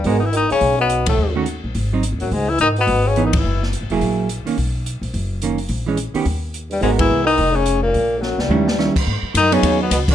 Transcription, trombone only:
X:1
M:4/4
L:1/16
Q:"Swing" 1/4=213
K:G#m
V:1 name="Trombone" clef=bass
G,,3/2 D,/2 E,2 D,2 C,4 B,,4 =A,,2- | =A,,2 z12 F,,2 | G,,2 E,2 D,2 B,,4 C,3 D, E,2- | E,2 z12 z2 |
z16 | z12 z2 =G,,2 | G,,2 E,4 D,4 C,4 A,,2- | A,,4 F,,2 =G,,8 z2 |
z4 D,2 C,4 B,,2 B,,2 D,2 |]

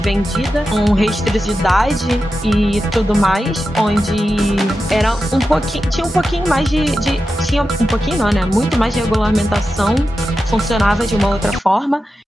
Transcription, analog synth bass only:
X:1
M:4/4
L:1/16
Q:1/4=145
K:C
V:1 name="Analog synth bass" clef=bass
z E,,, E,,, E,,, z E,,, E,,, E,,, z E,, E,, F,,, z E,,, E,,, E,,, | z E,,, E,,, E,, z E,,, E,,, E,,, z E,,, E,,, E,,, z E,,, E,,, E,,, | z E,,, E,,, E,,, z E,,, E,,, E,,, z E,,, E,,, E,,, z G,,, G,,, G,,, | z E,,, E,,, E,, z E,,, E,,, E,,, z E,,, E,,, E,,, z E,,, E,,, E,,, |
z E,,, E,,, E,,, z E,,, E,,, E,,, z E,, E,,, D,,, z D,,, D,,, D,,, | z E,,, E,,, E,, z E,,, E,,, E,,, z E,,, E,,, E,,, z E,,, E,,, E,,, | z E,,, E,,, E,,, z E,,, E,,, E,,, z E,, E,,, D,,, z E,,, E,,, E,,, |]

